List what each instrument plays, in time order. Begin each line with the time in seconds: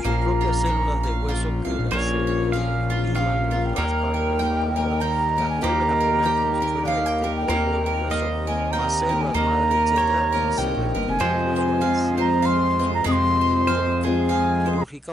Already playing: mandolin F4 C#5
0.04 analog synth bass A#1, steel-string acoustic guitar A#2 F3 C#4 F4 A#4, mandolin A#3 F5, flute A#5
0.41 mandolin F4
0.66 steel-string acoustic guitar F3 C#4 F4 A#4, mandolin C#5
1.03 mandolin F5
1.28 steel-string acoustic guitar F3 C#4 F4 A#4, mandolin F4
1.65 analog synth bass C2, mandolin F5
1.78 analog synth bass A#1
1.91 analog synth bass A#1, steel-string acoustic guitar A#2 F3 C#4 F4 A#4, harmonium C#3 A#3 F4, mandolin A#3, pedal steel guitar C#5
2.27 mandolin C#5
2.52 steel-string acoustic guitar F3 C#4 F4 A#4, pedal steel guitar F5, mandolin F5
2.90 steel-string acoustic guitar C#4 F4 A#4, mandolin F4
3.15 steel-string acoustic guitar F3 C#4 F4 A#4, mandolin C#5, pedal steel guitar F5, flute G5
3.19 flute F5
3.51 steel-string acoustic guitar C#4 F4 A#4, mandolin F4
3.65 flute G5
3.76 analog synth bass D#2, steel-string acoustic guitar D#3 A#3 D#4 G4, harmonium D#3 G3 A#3, mandolin A#3, pedal steel guitar A#4
4.14 mandolin A#4, flute G5
4.39 steel-string acoustic guitar D#3 A#3 D#4 G4, mandolin G5
4.76 steel-string acoustic guitar A#3 D#4 G4, mandolin A#4
5.00 steel-string acoustic guitar D#3 A#3 D#4 G4, mandolin G5, flute A#5
5.37 steel-string acoustic guitar A#3 D#4 G4, mandolin A#4
5.49 flute G#5
5.61 analog synth bass D#2, steel-string acoustic guitar D#3 A#3 D#4 G4, mandolin A#3, pedal steel guitar G4, flute A#5
6.00 mandolin A#4
6.23 steel-string acoustic guitar D#3 A#3 D#4 G4, pedal steel guitar G4, mandolin G5
6.60 steel-string acoustic guitar A#3 D#4 G4, mandolin A#4
6.85 steel-string acoustic guitar D#3 A#3 D#4 G4, flute F5, mandolin F5
7.06 mandolin G5
7.22 steel-string acoustic guitar A#3 D#4 G4, mandolin A#4
7.37 flute G5
7.48 analog synth bass D#2, harmonium C3, steel-string acoustic guitar D#3 A#3 D#4 G4, mandolin A#3, pedal steel guitar A#4
7.86 mandolin A#4, flute G5
8.10 steel-string acoustic guitar D#3 A#3 D#4 G4, pedal steel guitar D#5, mandolin F5
8.47 steel-string acoustic guitar A#3 D#4, mandolin A#4, flute G#5
8.71 steel-string acoustic guitar D#3 A#3 D#4 G4, mandolin G5, flute A#5
9.09 steel-string acoustic guitar A#3 D#4 G4, mandolin A#4
9.21 flute G#5
9.34 analog synth bass D#2, steel-string acoustic guitar D#3 A#3 D#4 G4, mandolin A#3, flute A#5
9.71 mandolin A#4
9.96 steel-string acoustic guitar D#3 A#3 D#4 G4, pedal steel guitar C#5, mandolin G5
10.32 steel-string acoustic guitar A#3 D#4 G4, mandolin A#4
10.58 analog synth bass C2, steel-string acoustic guitar D#3 A#3 D#4 G4, mandolin G5, flute G5
10.77 analog synth bass A#1
10.95 analog synth bass G1, steel-string acoustic guitar A#3 D#4 G4, mandolin A#4
11.08 analog synth bass F1, flute G#5
11.19 steel-string acoustic guitar F2 C3 F3 G#3 C4 F4, analog synth bass F2, harmonium C3 G#3 F4, mandolin G#3, pedal steel guitar C5
11.56 mandolin C5, flute G#5
11.81 steel-string acoustic guitar F3 G#3 C4 F4, mandolin F5
12.17 steel-string acoustic guitar F3 G#3 C4 F4, mandolin C5, flute A#5
12.42 steel-string acoustic guitar F3 G#3 C4 F4, mandolin F5, flute C6
12.79 steel-string acoustic guitar F3 G#3 C4 F4, mandolin C5
12.94 flute A#5
13.04 analog synth bass F2, steel-string acoustic guitar F2 C3 F3 G#3 C4 F4, mandolin G#3, flute D#6
13.12 flute C6
13.41 mandolin C5
13.67 steel-string acoustic guitar F3 G#3 C4 F4, pedal steel guitar C5, mandolin F5
14.03 steel-string acoustic guitar F3 G#3 C4 F4, pedal steel guitar G#4, mandolin C5
14.29 steel-string acoustic guitar F3 G#3 C4 F4, mandolin F5, flute G#5
14.66 mandolin C5
14.78 flute A#5 C6